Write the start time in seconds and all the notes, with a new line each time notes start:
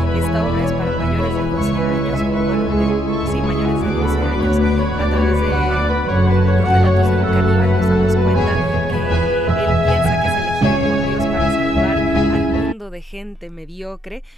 Already playing: E1 E2 G#3 B3 E4 E5
0.04 E4 B4 E5 B5
0.23 B3 B4 C#5 G#5
0.42 E1 E2 E4 D5 E5 B5
0.62 B3 B4 C#5 G#5
0.81 E4 B4 E5 B5
0.99 E1 E2 G#3 B3 E4 B4 E5 G#5
1.18 E4 C#5 E5 B5
1.38 B3 B4 G#5
1.56 C#2 G#3 E4 C#5 E5 C#6
1.75 C#4 B4 C#5 G#5
1.94 E4 C#5 E5 C#6
2.12 C#2 G#3 C#4 E4 C#5 E5 G#5
2.31 E4 B4 E5 C#6
2.50 C#4 A4 C#5 G#5
2.69 C#2 G#3 E4 G#4 E5 C#6
2.89 C#4 G#4 C#5 G#5
3.08 E4 A4 E5 C#6
3.27 C#2 G#3 C#4 E4 G#4 C#5 G#5
3.46 E4 E5 C#6
3.64 C#4 F#4 C#5 G#5
3.82 D2 B3 D4 F#4 G#4 D5 F#5 D6
4.01 F#4 A4 B4 B5
4.21 D4 B4 D5 D6
4.39 D2 F#4 B4 C#5 B5
4.58 D4 B4 D5 D6
4.78 F#4 B4 C#5 B5
4.96 D2 B3 D4 F#4 D5 D6
5.15 F#4 B4 C#5 B5
5.34 D4 B4 D5 D6
5.52 D2 B3 F#4 B4 F#5 B5
5.70 D4 D5 D6
5.89 F#4 B4 B5
6.08 F#1 F#2 A3 F#4 A4 C#5 F#5
6.27 F#4 A4 B4 A5
6.46 A4 C#5 F#5
6.65 F#1 F#2 A3 F#4 A4 F#5 A5
6.84 A4 C#5 F#5
7.03 F#4 A4 B4 A5
7.22 F#1 F#2 A3 F#4 A4 C#5 F#5
7.41 F#4 A4 A5
7.60 A4 B4 C#5 F#5
7.78 F#1 F#2 A3 F#4 A4 A5
7.97 A4 C#5 F#5
8.16 F#4 A4 B4 A5
8.34 E1 E2 G#3 B3 G#4 C#5 E5 G#5
8.54 E1 E2 G#4 E5 G#5
8.72 E1 E2 G#4 B4 E5
8.91 E1 E2 G#3 B3 G#4 B4 E5 G#5
9.10 E1 E2 G#4 E5 G#5
9.47 E1 E2 G#3 B3 G#4 B4 E5 G#5
9.67 E1 E2 G#4 E5 G#5
9.85 E1 E2 G#4 E5 G#5
10.04 E1 E2 G#3 B3 G#4 E5 G#5
10.24 E1 E2 G#4 B4 E5
10.61 C#2 C#3 G#3 C#4 G#4 C#5 E5 G#5
10.81 C#2 G#4 E5 G#5
11.00 C#2 G#4 C#5 E5
11.19 C#2 G#3 C#4 E4 G#4 E5 G#5
11.38 C#2 G#4 E5 G#5
11.75 C#2 G#4 C#5 E5
11.95 C#2 G#4 E5 G#5
12.15 C#2 G#4 E5 G#5
12.34 C#2 G#4 E5 G#5
12.52 C#2 G#4 C#5 E5 A5